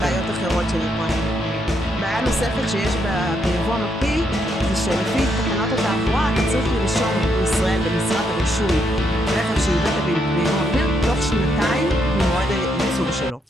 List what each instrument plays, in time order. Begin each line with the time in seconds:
Already playing: fingered electric bass A1, overdriven electric guitar A2 E3, transistor combo organ E4 A4 E5
0.06 overdriven electric guitar A3 C#4 E4
0.20 fingered electric bass A1, overdriven electric guitar E3 A3 C#4
0.24 overdriven electric guitar E4
0.35 overdriven electric guitar A3 C#4 E4
0.49 fingered electric bass A1, overdriven electric guitar A2 E3 A3 C#4 E4, transistor combo organ E4 A4 C#5, kick, snare, open hi-hat
0.79 fingered electric bass A1, overdriven electric guitar E3 A3
0.83 overdriven electric guitar C#4 E4
0.96 overdriven electric guitar A3 C#4 E4
1.09 fingered electric bass A1, overdriven electric guitar A2 E3 A3 C#4 E4, kick, snare, open hi-hat
1.39 fingered electric bass A1, overdriven electric guitar E3 A3 C#4
1.43 overdriven electric guitar E4
1.68 fingered electric bass E2, kick, snare, open hi-hat
1.81 overdriven electric guitar A3 C#4 E4
1.96 fingered electric bass A1, overdriven electric guitar E3 A3 C#4 E4
2.12 overdriven electric guitar A3 C#4 E4
2.26 fingered electric bass D2, overdriven electric guitar A2 E3 A3 C#4 E4, kick, snare, open hi-hat
2.40 overdriven electric guitar A3 C#4 E4
2.54 fingered electric bass A1, overdriven electric guitar E3 A3 C#4 E4
2.67 overdriven electric guitar C#4 E4
2.71 overdriven electric guitar A3
2.83 fingered electric bass A1, overdriven electric guitar A2 E3 A3 C#4 E4, kick, snare, open hi-hat
3.10 fingered electric bass D2, overdriven electric guitar E3 A3 C#4
3.14 overdriven electric guitar E4
3.27 overdriven electric guitar A3 C#4 E4
3.43 fingered electric bass A1, overdriven electric guitar A2 E3 A3 C#4 E4, kick, snare, open hi-hat
3.69 fingered electric bass A1, overdriven electric guitar E3 A3
3.74 overdriven electric guitar C#4 E4
4.01 fingered electric bass E1, kick, snare
4.16 overdriven electric guitar A3 C#4 E4
4.30 overdriven electric guitar E3 A3 C#4 E4, snare
4.46 overdriven electric guitar A3 C#4 E4, snare
4.60 fingered electric bass A1, overdriven electric guitar A2 E3 A3 C#4 E4, kick, snare
4.75 overdriven electric guitar A3 C#4 E4
4.88 fingered electric bass A1, overdriven electric guitar E3 A3 C#4 E4, snare
5.04 overdriven electric guitar A3 C#4 E4, snare
5.17 fingered electric bass A1, overdriven electric guitar A2 E3 A3, transistor combo organ E4 A4 C#5, kick, snare, crash
5.47 fingered electric bass A1, overdriven electric guitar A2 E3 A3, electric slide guitar E4
5.77 fingered electric bass A1, overdriven electric guitar A2 E3 A3, snare, open hi-hat
5.92 electric slide guitar E4
6.06 fingered electric bass A1, overdriven electric guitar A2 E3 A3, electric slide guitar G4, kick
6.21 electric slide guitar E4
6.35 fingered electric bass A1, overdriven electric guitar A2 E3 A3, electric slide guitar G4, kick, snare, open hi-hat
6.50 electric slide guitar A4
6.65 fingered electric bass A1, overdriven electric guitar A2 E3 A3, electric slide guitar G4, kick
6.79 electric slide guitar A4
6.92 fingered electric bass A1, overdriven electric guitar A2 E3 A3, electric slide guitar C5, snare, open hi-hat
7.22 fingered electric bass A1, overdriven electric guitar A2 E3 A3, electric slide guitar A4, kick
7.52 fingered electric bass A1, overdriven electric guitar A2 E3 A3, kick, snare, open hi-hat
7.81 fingered electric bass A1, overdriven electric guitar A2 E3 A3
8.10 fingered electric bass A1, overdriven electric guitar A2 E3 A3, snare, open hi-hat
8.40 fingered electric bass A1, overdriven electric guitar A2 E3 A3, transistor combo organ E5, kick
8.54 transistor combo organ F#5
8.69 fingered electric bass A1, overdriven electric guitar A2 E3 A3, transistor combo organ G5, kick, snare, open hi-hat
8.97 fingered electric bass A1, overdriven electric guitar A2 E3 A3, transistor combo organ A5, kick
9.26 fingered electric bass A1, overdriven electric guitar A2 E3 A3, transistor combo organ B5, snare, open hi-hat
9.52 fingered electric bass D2, overdriven electric guitar D3 A3, transistor combo organ F#4 A4 D5 A5
9.56 overdriven electric guitar D4, kick, crash
9.85 fingered electric bass D2, overdriven electric guitar D3 A3 D4, snare
10.14 fingered electric bass D2, overdriven electric guitar D3 A3 D4, electric slide guitar E4
10.44 fingered electric bass D2, overdriven electric guitar D3 A3 D4, snare, open hi-hat
10.61 electric slide guitar E4
10.73 fingered electric bass D2, overdriven electric guitar D3 A3 D4, electric slide guitar A4, kick
10.88 electric slide guitar E4
11.02 fingered electric bass D2, overdriven electric guitar D3 A3 D4, electric slide guitar A4, kick, snare, open hi-hat
11.17 electric slide guitar A4
11.32 fingered electric bass D2, overdriven electric guitar D3 A3 D4, electric slide guitar A4, kick
11.47 electric slide guitar A4
11.60 fingered electric bass D2, overdriven electric guitar D3 A3 D4, electric slide guitar C5, snare, open hi-hat
11.90 fingered electric bass B1, overdriven electric guitar D3 A3 D4, electric slide guitar C5, kick
12.19 fingered electric bass C2, overdriven electric guitar C3 G3 C4, transistor combo organ E4 G4 C5, kick, snare, open hi-hat
12.48 fingered electric bass C2, overdriven electric guitar C3 G3 C4
12.79 fingered electric bass C2, overdriven electric guitar C3 G3 C4, snare, open hi-hat
13.07 fingered electric bass C2, overdriven electric guitar C3 G3 C4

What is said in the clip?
בעיות אחרות של יבואנים מקבילים. בעיה נוספת שיש ב- ביבוא המקביל זה שלפי תקנות התעבורה אתה צריך לרשום בישראל במשרד הרישוי רכב שייבאת ב- ביבוא מקביל תוך שנתיים ממועד הייצור שלו.